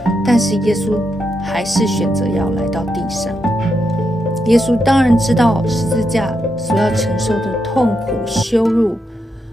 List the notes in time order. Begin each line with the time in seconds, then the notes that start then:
0.06 G2 A#5
0.27 D3
0.34 D5
0.63 A#4
0.92 D5
1.20 G5
1.48 D5
1.75 G2 A#5
1.96 D3
2.04 D5
2.33 A#4
2.59 D5
2.88 G5
3.16 D5
3.44 A2 A5
3.64 E3
3.71 C5
3.98 A4
4.26 C5
4.55 E5
4.81 C5
5.10 A2 A5
5.30 E3
5.36 C5
5.64 A4
5.92 C5
6.18 E5
6.44 C5
6.70 A2 A5
6.91 A3
6.98 C5
7.27 A4
7.54 C5
7.80 F5
8.08 C5
8.36 A2 A5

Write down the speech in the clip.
但是耶稣还是选择要来到地上。耶稣当然知道十字架所要承受的痛苦、羞辱